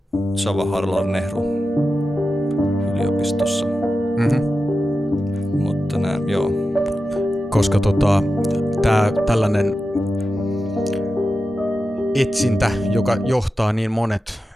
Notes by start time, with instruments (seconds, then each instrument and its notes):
0.13 grand piano G2, ambient pad A#3 D4 D5
0.54 grand piano G4
0.96 grand piano D5
1.36 grand piano A#3
1.76 grand piano D3
2.17 grand piano G4
2.58 grand piano G2
2.99 grand piano A#3
3.40 grand piano D5
3.82 grand piano A#3
4.26 grand piano D3
4.68 grand piano G4
5.12 grand piano G2, ambient pad A#3 G4 D5
5.53 grand piano D3
5.95 grand piano A#3
6.36 grand piano G4
6.75 grand piano D5
7.16 grand piano G4
7.56 grand piano G2
7.97 grand piano D3
8.37 grand piano A#3
8.78 grand piano G4
9.16 grand piano D5
9.55 grand piano G4
9.95 grand piano G2, ambient pad A#3 G4 D#5
10.37 grand piano G3
10.76 grand piano A#3
11.17 grand piano G4
11.57 grand piano D#5
11.98 grand piano G4
12.40 grand piano G2
12.82 grand piano G3
13.23 grand piano A#3